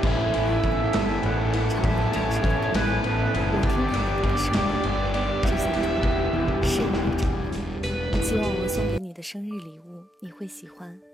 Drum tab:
CC |x-----------|------------|------------|------------|
RD |--x-x-x-x-x-|x-x-x-x-x-x-|x-x-x-x-x-x-|x-x-x-------|
HH |------------|------------|------------|------------|
SD |------o-----|------o-----|------o-----|---------oo-|
T1 |------------|------------|------------|------o-----|
FT |------------|------------|------------|-----------o|
BD |o---o-------|o---o-------|o---o-------|o---o--oo---|

CC |------------|
RD |------------|
HH |x-x-x-x-x-x-|
SD |------o-----|
T1 |------------|
FT |------------|
BD |o-----o-----|